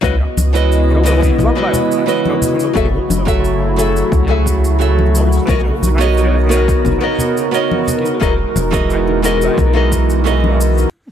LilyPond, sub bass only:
\new Staff \with { instrumentName = "Sub bass" } { \clef bass \time 4/4 \key cis \dorian \tempo 4 = 88 cis,8 cis,4. b,,8 r4. | fis,,8 fis,,4. cis,2 | b,,8 b,,4. fis,,8 r4. | e,,8 e,,4. b,,2 | }